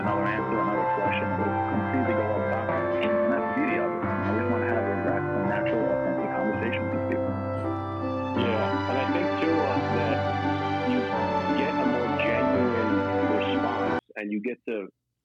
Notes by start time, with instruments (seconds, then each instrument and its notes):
0.02 grand piano C2, clarinet E4, oboe C5, flute section C6
0.38 grand piano G3
0.71 grand piano E4 C5, flute section A5
1.05 grand piano G2
1.39 grand piano G3, clarinet E4, oboe C5, flute section G5
1.72 grand piano G2, flute section F5
2.05 grand piano E4 C5, clarinet E4, oboe C5, flute section E5
2.37 grand piano G3
2.69 grand piano F2, clarinet F4, oboe A4
2.74 flute section D5
3.03 grand piano A3
3.37 clarinet F4, grand piano F4 A4, oboe A4, flute section F5
3.69 grand piano F3
4.02 grand piano G2, clarinet F4, oboe B4, flute section E5
4.37 grand piano B3
4.72 grand piano F4 G4, clarinet F4, oboe B4, flute section D5
5.07 grand piano D3
5.43 grand piano C2, clarinet E4, oboe C5, flute section D5
5.81 grand piano C4
6.17 grand piano E4 G4, clarinet E4, oboe C5, flute section C5
6.53 grand piano G2
6.92 grand piano C4, oboe E5
7.27 grand piano G2
7.64 grand piano E4 G4, oboe D5
8.01 grand piano C4, violin section A5
8.36 double bass section G1, grand piano G2, cello section G2, viola section G3 D4, french horn section G3 D4, violin section D4 D5 B5
8.55 grand piano G4
8.72 grand piano D4
8.89 grand piano G4
9.07 grand piano D4, violin section A5
9.25 grand piano G4
9.42 grand piano B4
9.58 grand piano G4
9.76 grand piano D3, french horn section G3 D4, violin section G5
9.93 grand piano G4
10.10 grand piano D4, violin section F#5
10.27 grand piano G4
10.44 grand piano D4, violin section G5
10.61 grand piano G4
10.78 grand piano B4
10.97 grand piano G4
11.13 double bass section F#1, grand piano F#2, cello section F#2, viola section A3, french horn section A3 D4, violin section A4 A5
11.31 grand piano A4
11.49 grand piano D4
11.67 grand piano A4
11.85 grand piano D4, violin section F#5
12.01 grand piano A4
12.20 grand piano D5, violin section E5
12.37 grand piano A4
12.53 double bass section G1, cello section G2, grand piano G2, viola section G3 B3, french horn section B3 D4, violin section B4 D5
12.71 grand piano B4
12.88 grand piano D4, violin section F#5
13.05 grand piano B4
13.21 grand piano D4, violin section G5
13.38 grand piano B4
13.54 grand piano D4, violin section F#5
13.70 grand piano B4
13.86 double bass section E1, grand piano E2, cello section E2, french horn section B3 E4, violin section E4 G5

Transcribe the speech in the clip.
another answer, another question, and we'll completely go off topic. And that's the beauty of it. You know, we just want to have a, a natural, authentic conversation with these people. Yep. Yeah, and I think too uh, that you get a more genuine response, and you get to